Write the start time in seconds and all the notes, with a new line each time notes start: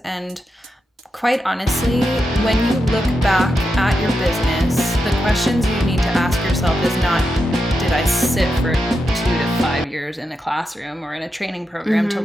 0.29 closed hi-hat
0.64 closed hi-hat
0.99 closed hi-hat
1.33 closed hi-hat
1.67 E1 E2 B2 E3, kick, china
1.84 E1 E2 B2, kick
2.02 A#1 A#2 F3 A#3, snare, china
2.18 E1 E2 B2 E3, kick
2.35 G1 G2 D3 G3, kick, china
2.53 A#1 A#2 F3 A#3, kick
2.70 E1 E2 B2, snare, china
2.87 E1 E2 B2 E3, kick
3.04 E1 E2 B2, kick, china
3.21 A#1 A#2 F3 A#3, kick
3.38 E1 E2 B2, snare, china
3.57 A1 A2 E3 A3, kick
3.73 E1 E2 B2, kick, china
3.91 G1 G2 D3 G3, kick
4.08 B1 B2 F#3 B3, snare, china
4.25 A1 A2 E3 A3, kick
4.43 E1 E2 B2 E3, kick, china
4.59 E1 E2 B2, kick
4.77 A#1 A#2 F3 A#3, snare, china
4.94 E1 E2 B2 E3, kick
5.11 G1 G2 D3 G3, kick, china
5.29 A#1 A#2 F3 A#3, kick
5.45 E1 E2 B2, snare, china
5.63 E1 E2 B2 E3, kick
5.80 E1 E2 B2, kick, china
5.98 A#1 A#2 F3 A#3, kick
6.14 E1 E2 B2, snare, china
6.32 A1 A2 E3 A3, kick
6.49 E1 E2 B2, kick, china
6.66 G1 G2 D3 G3, kick
6.84 B1 B2 F#3 B3, snare, china
7.02 A1 A2 E3 A3, kick
7.19 E1 E2 B2 E3, kick, crash, china
7.36 E1 E2 B2, kick
7.53 A#1 A#2 F3 A#3, snare, china
7.71 E1 E2 B2 E3, kick
7.88 G1 G2 D3 G3, kick, china
8.05 A#1 A#2 F3 A#3, kick
8.22 E1 E2 B2, snare, china
8.40 E1 E2 B2 E3, kick
8.57 E1 E2 B2, kick, china
8.74 A#1 A#2 F3 A#3, kick
8.91 E1 E2 B2, snare, china
9.08 A1 A2 E3 A3, kick
9.25 A#1 A#2 F3 A#3, kick, china
9.59 E1 E2 B2 E3, snare, china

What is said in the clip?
And quite honestly, when you look back at your business, the questions you need to ask yourself is not, did I sit for two to five years in a classroom or in a training program to Mhm.